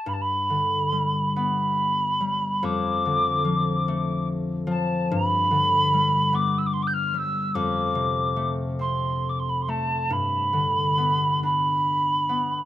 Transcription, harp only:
X:1
M:6/8
L:1/8
Q:3/8=47
K:Gmix
V:1 name="Harp" clef=bass
G,, D, G, B,2 G, | F,, D, F, A,2 F, | G,, D, G, B,2 G, | F,, C, A, C2 A, |
G,, D, B, D2 B, |]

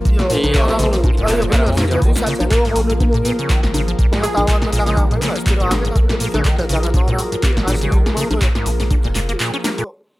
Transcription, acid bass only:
X:1
M:4/4
L:1/16
Q:"Swing 16ths" 1/4=122
K:Bbm
V:1 name="Acid bass" clef=bass
B,, B,, B,, D, E, B,,, D, F, B,, A,, B,, A,, B,, B,, B,, D, | E, B,,, D, F, B,, A,, B,, A,, B,, B,, B,, D, E, B,,, D, F, | B,, A,, B,, A,, B,, B,, B,, D, E, B,,, D, F, B,, A,, B,, A,, | B,, B,, B,, D, E, B,,, D, F, B,, A,, B,, A,, B,, B,, B,, D, |
E, B,,, D, F, B,, A,, B,, A,, B,, B,, A,, B, B,, D B, B,, |]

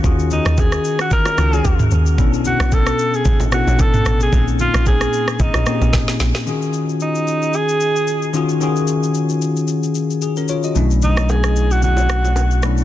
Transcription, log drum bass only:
X:1
M:4/4
L:1/16
Q:"Swing 16ths" 1/4=112
K:Ebm
V:1 name="Log drum bass" clef=bass
E,,3 E,,3 z4 D,,2 E,,2 E,,2 | =B,,,3 B,,,3 z2 =A,,, A,,,2 _B,,, A,,,2 A,,,2 | B,,,3 B,,,3 z2 A,,, B,,, z B,,, A,,, z B,,, z | z16 |
z16 | z16 |]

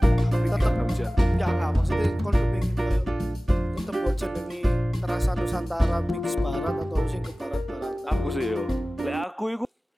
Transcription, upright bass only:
X:1
M:4/4
L:1/8
Q:1/4=104
K:Bb
V:1 name="Upright bass" clef=bass
B,,,4 F,,4 | B,,,4 F,, z3 | B,,,4 F,, z3 | B,,, z3 F,,4 |]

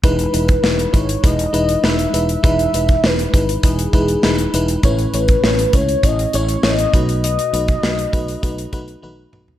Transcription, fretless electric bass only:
X:1
M:4/4
L:1/8
Q:1/4=100
K:E
V:1 name="Fretless electric bass" clef=bass
E,,, E,,, E,,, G,,, E,,, E,,, E,,, E,,, | E,,, E,,, E,,, G,,, E,,, E,,, E,,, E,,, | A,,, A,,, A,,, C,, A,,, A,,, A,,, B,,,- | B,,, B,,, B,,, B,,, B,,, B,,, B,,, B,,, |]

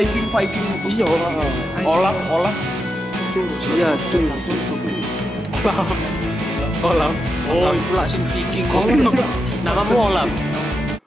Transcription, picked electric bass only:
X:1
M:4/4
L:1/8
Q:1/4=174
K:Bdor
V:1 name="Picked electric bass" clef=bass
F,,,2 F,,, F,,, F,,, F,,, F,,, F,,, | F,,,2 F,,, F,,, F,,, F,,, C,, B,,, | B,,,2 B,,, B,,, B,,, B,,, B,,, B,,, | B,,,2 B,,, B,,, B,,, B,,, B,,, G,,, |
A,,, F,, A,,, A,,, A,,, A,,, A,, E,,, | D,, E,,, B,,, E,,, E,,, E,,, E,,, _B,,, | B,,, A,, B,,, B,,, B,,, B,,, B,, B,,, | D,, D,, A,,, D,, D,, D,, D,, G,,, |]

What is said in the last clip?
Viking Viking apa? Iya. Olaf Olaf. Cuk Rusia, cuk. Olaf. Namamu Olaf. Olaf. Oh, iku lak sing Viking. Namamu Olaf. Namamu Olaf.